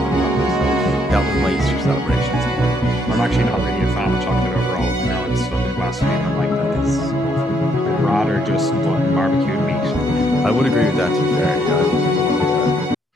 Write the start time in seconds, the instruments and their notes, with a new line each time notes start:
Already playing: trombone section C#3 G#3, analog synth pad G#3 A#3 C#4 F#4, french horn section A#3 F#4, cello C#4, felt piano A#4 A#5 D6, violin section F#5
0.11 double bass section C#2, tuba C#2, cello section C#3, synth arpeggio sound F#3, cello F#4, viola section G#4, violin section A#4 F#5
0.36 double bass section C#2, tuba C#2, cello section C#3, synth arpeggio sound A#3, viola section G#4, violin section A#4 F#5
0.48 synth arpeggio sound F#3
0.60 double bass section C#2, tuba C#2, cello section C#3, synth arpeggio sound A#3, viola section G#4, violin section A#4 F#5
0.73 synth arpeggio sound C#4
0.85 tuba C#2, double bass section C#2, cello section C#3, synth arpeggio sound F#3, viola section G#4, violin section A#4 F#5
0.98 synth arpeggio sound A#3
1.09 double bass section C#2, tuba C#2, cello section C#3, synth arpeggio sound F#3, viola section G#4, cello G#4, violin section A#4 F#5, felt piano B5
1.22 synth arpeggio sound C#4
1.34 double bass section C#2, tuba C#2, cello section C#3, synth arpeggio sound C#4, viola section G#4, violin section A#4 F#5
1.47 synth arpeggio sound F#3
1.59 double bass section C#2, tuba C#2, cello section C#3, cello E4, synth arpeggio sound F#4, viola section G#4, violin section A#4 F#5
1.72 synth arpeggio sound C#4
1.76 cello D4
1.83 tuba C#2, double bass section C#2, cello section C#3, synth arpeggio sound F#3, viola section G#4, violin section A#4 F#5
1.93 cello C#4, synth arpeggio sound C#4
2.08 tuba B1, double bass section B1, cello section B2, trombone section D3 F#3, analog synth pad F#3 D4 F#4 B4, french horn section B3 F#4, synth arpeggio sound B3, cello F#4, viola section B4, violin section D5 F#5, taiko
2.33 tuba B1, double bass section B1, cello section B2, synth arpeggio sound D4, viola section B4, violin section D5 F#5, felt piano G#5
2.46 synth arpeggio sound B3
2.57 double bass section B1, tuba B1, cello section B2, synth arpeggio sound D4, viola section B4, violin section D5 F#5
2.70 synth arpeggio sound F#4
2.82 double bass section B1, tuba B1, cello section B2, synth arpeggio sound B3, cello D4, viola section B4, violin section D5 F#5, taiko
2.95 synth arpeggio sound D4
3.07 double bass section B1, tuba B1, cello section B2, synth arpeggio sound B3, cello D4, viola section B4, violin section D5 F#5
3.20 synth arpeggio sound F#4
3.31 tuba B1, double bass section B1, cello section B2, synth arpeggio sound F#4, viola section B4, violin section D5 F#5
3.44 synth arpeggio sound B3
3.55 tuba B1, double bass section B1, cello section B2, cello B3, viola section B4, synth arpeggio sound B4, violin section D5 F#5
3.69 synth arpeggio sound F#4
3.81 tuba B1, double bass section B1, cello section B2, synth arpeggio sound B3, viola section B4, violin section D5 F#5
3.94 synth arpeggio sound F#4
4.05 tuba B1, double bass section B1, cello section B2, cello B3, synth arpeggio sound B3, viola section B4, violin section D5 F#5
4.29 tuba B1, double bass section B1, cello section B2, synth arpeggio sound D4, viola section B4, violin section D5 F#5, felt piano B5
4.42 synth arpeggio sound B3
4.54 tuba B1, double bass section B1, cello section B2, synth arpeggio sound D4, viola section B4, violin section D5 F#5
4.67 synth arpeggio sound F#4
4.78 double bass section B1, tuba B1, cello section B2, synth arpeggio sound B3, viola section B4, violin section F#5
4.91 synth arpeggio sound D4
5.03 double bass section B1, tuba B1, cello section B2, synth arpeggio sound B3, viola section B4, violin section E5 F#5
5.16 synth arpeggio sound F#4
5.27 tuba B1, double bass section B1, cello section B2, synth arpeggio sound F#4, viola section B4, violin section D5 F#5
5.40 synth arpeggio sound B3
5.52 double bass section B1, tuba B1, cello section B2, viola section B4, synth arpeggio sound B4, violin section C#5 F#5
5.65 synth arpeggio sound F#4
5.76 double bass section B1, tuba B1, cello section B2, synth arpeggio sound B3, viola section B4, violin section B4 F#5
5.89 synth arpeggio sound F#4
6.01 cello section C#3, synth arpeggio sound C#3, viola section C#3 E4, analog synth pad E3 C#4 G#4 C#5, french horn section G#3, violin section G#4 C#5, taiko
6.14 cello section C#3, viola section G#3, synth arpeggio sound G#3
6.26 cello section C#3, synth arpeggio sound E3, viola section E3
6.38 cello section C#3, synth arpeggio sound C#3, viola section C#3
6.50 cello section C#3, synth arpeggio sound G#3, viola section G#3, felt piano E6
6.62 cello section C#3, viola section E3, synth arpeggio sound E3
6.74 cello section C#3, synth arpeggio sound C#3, viola section C#3, french horn section C#4, taiko
6.86 cello section C#3, synth arpeggio sound G#3, viola section G#3
6.99 cello section C#3, viola section C#3, synth arpeggio sound C#3, french horn section E4
7.11 cello section C#3, synth arpeggio sound G#3, viola section G#3
7.24 cello section C#3, synth arpeggio sound E3, viola section E3
7.36 cello section C#3, synth arpeggio sound C#3, viola section C#3
7.49 cello section C#3, synth arpeggio sound G#3, viola section G#3
7.60 cello section C#3, viola section E3, synth arpeggio sound E3
7.72 viola section C#3, cello section C#3, synth arpeggio sound C#3, french horn section F#4
7.85 cello section C#3, viola section G#3, synth arpeggio sound C#4
7.96 viola section C#3, cello section C#3, synth arpeggio sound C#3, french horn section E4
8.10 cello section C#3, viola section G#3, synth arpeggio sound G#3
8.21 cello section C#3, viola section E3, synth arpeggio sound E3
8.34 viola section C#3, cello section C#3, synth arpeggio sound C#3
8.46 cello section C#3, viola section G#3, synth arpeggio sound G#3, french horn section E4
8.59 cello section C#3, viola section E3, synth arpeggio sound E3
8.72 viola section C#3, synth arpeggio sound C#3, cello section C#3
8.84 cello section C#3, viola section G#3, synth arpeggio sound G#3
8.95 viola section C#3, cello section C#3, synth arpeggio sound C#3, french horn section C#4
9.08 cello section C#3, viola section G#3, synth arpeggio sound G#3
9.20 cello section C#3, viola section E3, synth arpeggio sound E3
9.33 viola section C#3, synth arpeggio sound C#3, cello section C#3
9.45 cello section C#3, viola section G#3, french horn section G#3, synth arpeggio sound G#3
9.57 cello section C#3, viola section E3, synth arpeggio sound E3
9.70 viola section C#3, synth arpeggio sound C#3, cello section C#3
9.81 cello section C#3, viola section G#3, synth arpeggio sound C#4
9.94 viola section D3 F#4, cello section D3, analog synth pad F#3 D4 F#4 B4, french horn section B3, synth arpeggio sound B3, violin section B4 F#5, taiko
10.06 cello section D3, viola section F#3, synth arpeggio sound F#4
10.19 viola section D3, cello section D3, synth arpeggio sound D4
10.31 viola section D3, cello section D3, synth arpeggio sound B3
10.44 cello section D3, viola section F#3, synth arpeggio sound F#4
10.56 viola section D3, cello section D3, synth arpeggio sound D4
10.68 viola section D3, cello section D3, synth arpeggio sound B3, french horn section D4
10.81 cello section D3, viola section F#3, synth arpeggio sound F#4
10.92 viola section D3, cello section D3, synth arpeggio sound B3, french horn section F#4
11.05 cello section D3, viola section F#3, synth arpeggio sound F#4
11.17 viola section D3, cello section D3, synth arpeggio sound D4
11.30 viola section D3, cello section D3, synth arpeggio sound B3
11.43 cello section D3, viola section F#3, synth arpeggio sound F#4
11.54 viola section D3, cello section D3, synth arpeggio sound D4
11.66 viola section D3, cello section D3, synth arpeggio sound B3, french horn section G#4
11.79 cello section D3, viola section F#3, synth arpeggio sound B4
11.91 viola section D3, cello section D3, synth arpeggio sound B3, french horn section F#4
12.02 cello section D3, viola section F#3, synth arpeggio sound F#4
12.15 viola section D3, cello section D3, synth arpeggio sound D4
12.27 viola section D3, cello section D3, synth arpeggio sound B3
12.39 cello section D3, viola section F#3, french horn section F#4, synth arpeggio sound F#4, felt piano A4 A5
12.52 viola section D3, cello section D3, synth arpeggio sound D4
12.64 viola section D3, cello section D3, synth arpeggio sound B3
12.77 cello section D3, viola section F#3, synth arpeggio sound F#4
12.89 viola section D3, cello section D3, synth arpeggio sound B3, french horn section D4